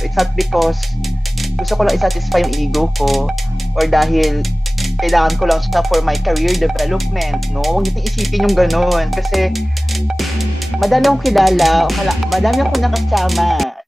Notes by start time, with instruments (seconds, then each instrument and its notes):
Already playing: wobble bass D1
0.19 closed hi-hat
0.41 closed hi-hat
0.53 low woodblock
0.62 closed hi-hat
0.83 closed hi-hat
1.04 closed hi-hat
1.26 closed hi-hat
1.38 closed hi-hat
1.40 closed hi-hat
1.44 closed hi-hat
1.59 low woodblock
1.68 closed hi-hat
1.89 closed hi-hat
2.01 low woodblock
2.11 closed hi-hat
2.32 closed hi-hat, low woodblock
2.44 closed hi-hat, low woodblock
2.53 wobble bass D1, closed hi-hat
2.74 closed hi-hat
2.96 closed hi-hat
3.08 closed hi-hat
3.10 closed hi-hat
3.14 closed hi-hat
3.29 low woodblock
3.38 closed hi-hat
3.60 closed hi-hat
3.81 closed hi-hat
3.93 low woodblock
4.02 closed hi-hat
4.23 closed hi-hat
4.45 closed hi-hat
4.66 closed hi-hat
4.78 closed hi-hat
4.80 closed hi-hat
4.84 closed hi-hat
4.99 low woodblock
5.09 closed hi-hat
5.30 closed hi-hat
5.42 low woodblock
5.51 closed hi-hat
5.73 closed hi-hat, low woodblock
5.85 closed hi-hat, low woodblock
5.94 closed hi-hat
6.15 closed hi-hat
6.36 closed hi-hat
6.48 closed hi-hat
6.50 closed hi-hat
6.54 closed hi-hat
6.69 low woodblock
6.79 closed hi-hat
7.00 closed hi-hat
7.21 closed hi-hat
7.34 low woodblock
7.43 closed hi-hat
7.64 closed hi-hat
7.85 closed hi-hat
8.06 closed hi-hat
8.18 closed hi-hat
8.21 closed hi-hat
8.25 closed hi-hat
8.40 low woodblock
8.49 closed hi-hat
8.70 closed hi-hat
8.82 low woodblock
8.92 closed hi-hat
9.13 closed hi-hat, low woodblock
9.25 closed hi-hat, low woodblock
9.34 wobble bass D2, kick, closed hi-hat
9.55 closed hi-hat
9.77 closed hi-hat
9.89 closed hi-hat
9.91 closed hi-hat
9.95 closed hi-hat
10.10 low woodblock
10.19 snare, closed hi-hat
10.41 closed hi-hat
10.62 closed hi-hat
10.74 low woodblock
10.83 wobble bass F1, closed hi-hat
11.04 kick, closed hi-hat
11.26 wobble bass A1, closed hi-hat
11.38 kick
11.47 closed hi-hat
11.59 closed hi-hat
11.61 closed hi-hat
11.65 closed hi-hat
11.80 low woodblock
11.90 snare, closed hi-hat
12.11 wobble bass D2, closed hi-hat
12.23 kick, low woodblock
12.32 closed hi-hat
12.53 closed hi-hat, low woodblock
12.66 low woodblock
12.75 wobble bass D2, kick, closed hi-hat
12.96 closed hi-hat
13.17 closed hi-hat
13.29 closed hi-hat
13.31 closed hi-hat
13.35 closed hi-hat
13.50 low woodblock
13.60 wobble bass D2, snare, closed hi-hat